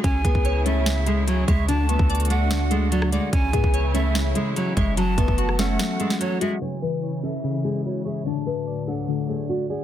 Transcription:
<<
  \new Staff \with { instrumentName = "Pan flute" } { \time 4/4 \key cis \phrygian \tempo 4 = 146 gis''4. e''4. cis''8 e''8 | a''4. fis''4. d''8 fis''8 | gis''4. e''4. cis''8 e''8 | a''4. fis''4. cis''8 e''8 |
gis''4. e''4. cis''8 e''8 | a''4. fis''4. d''8 fis''8 | }
  \new Staff \with { instrumentName = "Nylon-string guitar" } { \time 4/4 \key cis \phrygian cis'8 b4 a4 gis8 fis8 gis8 | d'8 b4 a4 gis8 fis8 gis8 | cis'8 b4 a4 gis8 fis8 gis8 | fis8 b4 a4 gis8 fis8 gis8 |
cis''8 b'4 a'4 gis'8 fis'8 gis'8 | d''8 b'4 a'4 gis'8 fis'8 gis'8 | }
  \new Staff \with { instrumentName = "Synth keys" } { \time 4/4 \key cis \phrygian cis8 gis'8 cis''8 cis'8 cis8 gis4 cis''8 | d8 a8 d''8 d'8 d8 a4 d''8 | cis8 gis'8 cis''8 cis'8 cis8 gis4 cis''8 | fis8 a8 fis'8 cis'8 fis8 a4 fis'8 |
cis8 e8 cis''8 cis'8 cis8 gis4 cis''8 | d8 a8 d''8 d'8 d8 a4 d''8 | }
  \new Staff \with { instrumentName = "String section" } { \clef bass \time 4/4 \key cis \phrygian <cis e' gis'>1 | <d a fis'>1 | <cis e e'>1 | <a fis'>1 |
<cis e e'>1 | <d, a, fis>1 | }
  \new Staff \with { instrumentName = "808-style bass" } { \clef bass \time 4/4 \key cis \phrygian cis,8 cis,16 cis,2~ cis,8. d,8~ | d,8. d,2. r16 | cis,8 gis,16 cis,4.~ cis,16 r4 fis,,8~ | fis,,8 fis,,16 fis,,4~ fis,,16 r2 |
r1 | r1 | }
  \new DrumStaff \with { instrumentName = "Drums" } \drummode { \time 4/4 <hh bd>8 <hh bd>16 bd16 hh8 hh8 <hh sn>8 hh8 hh8 <hh bd>8 | hh8 hh16 bd16 hh32 hh32 hh32 hh32 hh8 <hh sn>8 hh8 hh16 ss16 hh8 | <hh bd>8 <hh bd>16 bd16 hh8 hh8 <hh sn>8 hh8 hh8 <hh bd>8 | hh8 <hh bd>16 bd16 hh16 ss16 <hh sn>8 <hh sn>8 hh16 sn16 hh8 hh8 |
r4 r4 r4 r4 | r4 r4 r4 r4 | }
>>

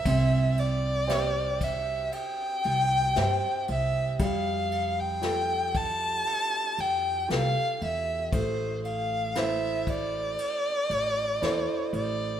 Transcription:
<<
  \new Staff \with { instrumentName = "Violin" } { \time 4/4 \key f \major \tempo 4 = 58 e''8 d''4 e''8 g''4. e''8 | f''8. g''8. a''4 g''8 f''8 e''8 | c''8 f''8 e''8 d''2 d''8 | }
  \new Staff \with { instrumentName = "Grand piano" } { \time 4/4 \key f \major c'4 <g' c'' e''>4 r4 <g' c'' e''>4 | g4 <f' g' a'>4 r4 <f' g' a'>4 | a4 <e' a' c''>4 r4 <e' a' c''>4 | }
  \new Staff \with { instrumentName = "Upright bass" } { \clef bass \time 4/4 \key f \major c,2 r8 c,8 g,16 r16 c,8 | f,2 r8 f,8 c,16 r16 e,8 | a,,2 r8 a,,8 e,16 r16 a,,8 | }
  \new DrumStaff \with { instrumentName = "Drums" } \drummode { \time 4/4 <bd cymr>8 cymr8 <cymr sn>8 <bd cymr>8 cymr8 cymr8 <cymr sn>8 cymr8 | <bd cymr>8 cymr8 <cymr sn>8 <bd cymr>8 cymr8 cymr8 <cymr sn>8 cymr8 | <bd cymr>8 cymr8 <cymr sn>8 <bd cymr>8 cymr8 cymr8 <cymr sn>8 cymr8 | }
>>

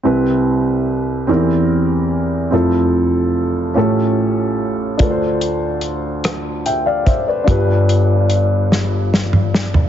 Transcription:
<<
  \new Staff \with { instrumentName = "Upright piano" } { \time 6/8 \key c \major \tempo 4. = 48 << { r2. | r2. | r2 <e'' g''>16 <d'' f''>16 <c'' e''>16 <b' d''>16~ | <b' d''>16 r2 r8. | } \\ { <c, c c' e' g' b'>4. <e, e c' ees' g' bes'>4. | <f,, f, c' e' f' a'>4. <a,, a, cis' f' g' a'>4. | <d, d d' f' a' b' c''>2. | <g,, g, d' f' g' b'>2. | } >> }
  \new DrumStaff \with { instrumentName = "Drums" } \drummode { \time 6/8 r4. r4. | r4. r4. | <hh bd>8 hh8 hh8 <hh ss>8 hh8 <hh bd>8 | <hh bd>8 hh8 hh8 sn8 sn16 toml16 sn16 tomfh16 | }
>>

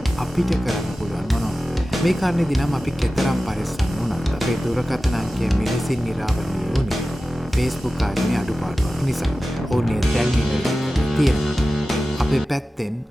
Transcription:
<<
  \new Staff \with { instrumentName = "Fingered electric bass" } { \clef bass \time 4/4 \key c \lydian \tempo 4 = 96 e,,8 b,,8 e,,8 e,,8 e,,4 e,,8 e,,8 | e,,8 e,,8 b,,8 e,,8 e,,8 e,,8 e,,8 e,,8 | e,,8 b,,8 e,,8 e,,8 e,,4 e,,8 e,,8 | e,,8 e,,8 b,,8 e,,8 e,,8 e,,8 e,,8 e,,8 |
d,8 d,8 c8 d,8 d,8 d,8 d,8 d,8 | }
  \new DrumStaff \with { instrumentName = "Drums" } \drummode { \time 4/4 <hho bd>8. bd16 <hho sn>4 <hho bd>8. bd16 <hho sn>4 | <hho bd>8. bd16 <hho sn>4 <hho bd>8. bd16 <hho sn>4 | <hho bd>8. bd16 <hho sn>4 <hho bd>8. bd16 <hho sn>4 | <hho bd>8. bd16 <hho sn>4 <hho bd>8. bd16 sn16 tommh16 toml16 tomfh16 |
<cymc bd>8 <cymc bd>8 <cymc sn>8 <cymc bd>8 <cymc bd>8 <cymc bd>8 <cymc sn>8 <cymc bd>8 | }
>>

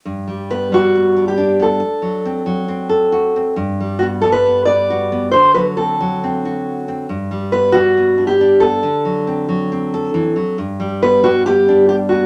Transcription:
<<
  \new Staff \with { instrumentName = "Steel-string acoustic guitar" } { \time 4/4 \key g \major \tempo 4 = 137 r4 b'8 fis'4~ fis'16 g'8. a'8~ | a'2~ a'8 r4. | r4 fis'8 a'16 b'8. d''4. | c''8 b'8 a'2~ a'8 r8 |
r4 b'8 fis'4~ fis'16 g'8. a'8~ | a'2~ a'8 r4. | r4 b'8 fis'8 g'4 g'8 fis'8 | }
  \new Staff \with { instrumentName = "Nylon-string guitar" } { \time 4/4 \key g \major << { r4 b4 b8 d'8 d'8 b8 | r4 c'4 c'8 a'8 fis'8 c'8 | r4 b4 b8 b'8 fis'8 b8 | r4 c'4 c'8 fis'8 r8 c'8 |
r4 b4 b8 d'8 d'8 b8 | r4 c'4 c'8 a'4. | r4 b4 b8 d'8 r8 b8 | } \\ { g,8 g4 g2~ g8 | r8 fis4 fis2~ fis8 | g,8 g4 g2~ g8 | d8 fis4 fis2~ fis8 |
g,8 g4 g2~ g8 | d8 fis4 fis4. e8 fis8 | g,8 g4 g2~ g8 | } >> }
>>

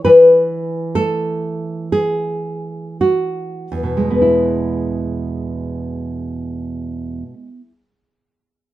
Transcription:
\new Staff \with { instrumentName = "Nylon-string guitar" } { \time 4/4 \key e \major \tempo 4 = 53 << { b'4 a'4 gis'4 fis'4 | <e, b, gis b e'>1 | } \\ { e4 a2. | r1 | } >> }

